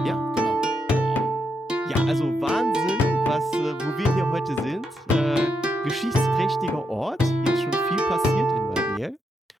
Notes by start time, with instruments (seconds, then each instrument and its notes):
Already playing: qanun D4 E4 G4
0.12 darbuka ka
0.37 qanun A4, darbuka tek, frame drum
0.63 qanun A#4, darbuka ka
0.89 qanun A4, frame drum, darbuka dum
1.16 darbuka tek, frame drum
1.43 darbuka ka
1.70 qanun F4
1.82 darbuka ka
1.95 qanun E4, frame drum, darbuka dum
2.47 qanun A4, darbuka tek, frame drum
2.75 qanun A#4, darbuka ka
2.88 qanun A#4
3.00 qanun A4, frame drum, darbuka dum
3.26 darbuka tek, frame drum
3.53 qanun F4, darbuka ka
3.80 qanun G4
3.93 darbuka ka
4.05 qanun A4, frame drum, darbuka dum
4.19 darbuka ka
4.31 darbuka ka
4.57 darbuka tek, frame drum
4.70 darbuka ka
4.84 darbuka tek
4.97 darbuka ka
5.09 qanun E4, darbuka dum, frame drum
5.36 qanun F4, darbuka tek, frame drum
5.64 qanun G4
5.90 qanun G4
6.01 darbuka ka
6.14 qanun A4, darbuka dum, frame drum
6.28 darbuka ka
6.41 darbuka ka
6.68 darbuka tek, frame drum
7.20 qanun E4, darbuka dum, frame drum
7.46 qanun F4, darbuka tek, frame drum
7.72 qanun G4
7.98 qanun A4
8.12 darbuka ka
8.24 qanun A4, darbuka dum, frame drum
8.37 darbuka ka
8.51 darbuka ka
8.76 qanun G4, darbuka tek, frame drum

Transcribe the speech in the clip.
ja? genau. Boah. Ja, also Wahnsinn, was, äh, wo wir hier heute sind. Äh, geschichtsträchtiger Ort. Hier ist schon viel passiert in Waldnil.